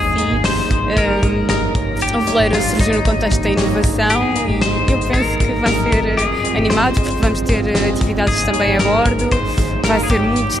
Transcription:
Already playing: G#1 G#2 A#3 D#4 G#4 D#5
0.18 A#3 D#4 G#4 D#5, closed hi-hat
0.31 G#1
0.44 G#1 A#3 D#4 G#4 C5 D#5, snare, closed hi-hat
0.71 G#1 A#3 D#4 G#4 D#5, kick, closed hi-hat
0.96 G#1 A#3 D#4 G#4 A#4 D#5, kick, closed hi-hat
1.22 G#1 A#3 D#4 G#4 D#5, kick, closed hi-hat
1.48 G#1 A#3 D#4 G#4 A#4 D#5, snare, closed hi-hat
1.74 G#1 G#2 A#3 D#4 G4 C#5, kick, closed hi-hat
2.01 G4, closed hi-hat
2.27 A#3 D#4 G4 C#5, closed hi-hat
2.40 G#1
2.52 G#1 A#3 D#4 F4 G4 C5, snare, closed hi-hat
2.79 G#1 A#3 D#4 G4 C#5, kick, closed hi-hat
2.93 closed hi-hat
3.04 G#1 A#3 D#4 G4 C#5, kick, closed hi-hat
3.31 G#1 A#3 D#4 G4 D#5, kick, closed hi-hat
3.56 G#1 A#3 D#4 G4 C#5, snare, closed hi-hat
3.83 G#1 G#2 A#3 D#4 G#4 D#5, kick, closed hi-hat
4.10 G#4, closed hi-hat
4.35 A#3 D#4 G#4 D#5, closed hi-hat
4.49 G#1 G4
4.61 G#1 A#3 D#4 G#4 C5 D#5, snare, closed hi-hat
4.88 G#1 A#3 D#4 G#4 D#5, kick, closed hi-hat
5.01 closed hi-hat
5.13 G#1 A#3 D#4 G#4 A#4 D#5, kick, closed hi-hat
5.40 G#1 A#3 D#4 G#4 A#4, kick, closed hi-hat
5.66 G#1 A#3 D#4 G#4 A#4 D#5, snare, closed hi-hat
5.92 G#1 G#2 C4 F4 G#4 D#5, kick, closed hi-hat
6.17 G#4, closed hi-hat
6.43 C4 F4 G#4 D#5, closed hi-hat
6.57 G#1 G4
6.70 C4 F4 G#4 C5 D#5, snare, closed hi-hat
6.96 G#1 C4 F4 G#4 D#5, kick, closed hi-hat
7.10 closed hi-hat
7.22 G#1 C4 F4 G#4 D#5, kick, closed hi-hat
7.48 G#1 C4 F4 G#4 F5, kick, closed hi-hat
7.74 G#1 C4 F4 G#4 D#5, snare, closed hi-hat
8.01 G#1 C4 F4 G#4 D#5, kick, closed hi-hat
8.27 G#1 G#2 A#3 D#4 G#4 D#5, kick, closed hi-hat
8.52 A#3 D#4 G#4 C#5, closed hi-hat
8.66 G#1
8.79 G#1 A#3 D#4 G#4 A#4 D#5, snare, closed hi-hat
9.05 G#1 A#3 D#4 G#4 C5, kick, closed hi-hat
9.19 closed hi-hat
9.31 G#1 A#3 D#4 G#4 C5 D#5, kick, closed hi-hat
9.57 G#1 A#3 D#4 G#4 D#5, kick, closed hi-hat
9.83 G#1 A#3 D#4 G#4 A#4 F5, snare, closed hi-hat
10.03 G#4
10.09 G#1 G#2 A#3 D#4 G4 C#5, kick, closed hi-hat
10.36 closed hi-hat

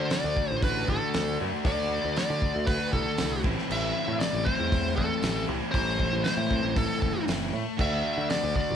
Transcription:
Already playing: D3 A3 D4 F#4
0.10 D5, snare, open hi-hat, tambourine
0.24 D2
0.37 kick
0.51 A1
0.62 D3 A3 D4 F#4 B4, kick, open hi-hat
0.88 A1 A4, kick
1.14 D2, snare, open hi-hat, tambourine
1.38 F#2 D3 A3 D4 F#4
1.64 D2 D3 A3 D4 F#4 D5, kick, open hi-hat
2.05 D2
2.16 D5, snare, open hi-hat, tambourine
2.30 D3
2.42 kick
2.55 D2
2.66 D3 A3 D4 F#4 B4, kick, open hi-hat
2.93 C2 A4, kick
3.18 C2, snare, open hi-hat, tambourine
3.43 A1 A2 E3 A3 C4 E4, kick
3.59 snare
3.70 A1 E5, crash
4.08 A2
4.20 D5, snare, open hi-hat, tambourine
4.33 A1
4.45 A3 C4 E4 C5, kick
4.49 A2 E3
4.60 E2
4.72 kick, open hi-hat
4.96 E2 A4, kick
5.22 A1 A2 E3 A3 C4 E4, snare, open hi-hat, tambourine
5.48 C2 A2 E3 A3 C4 E4
5.71 A1 C5, kick, open hi-hat
6.00 kick
6.12 A1
6.24 C5, snare, open hi-hat, tambourine
6.37 A2
6.50 A2 E3 A3 C4 E4, kick
6.63 A1
6.76 A4, kick, open hi-hat
7.02 F#1, kick
7.27 F#1 A2 E3 A3 C4 E4, snare, open hi-hat, tambourine
7.53 A2
7.77 D2 D3 A3 D4 F#4, kick, crash
7.81 E5
8.18 D3
8.30 D5, snare, open hi-hat, tambourine
8.44 D2
8.55 D5, kick
8.70 A1

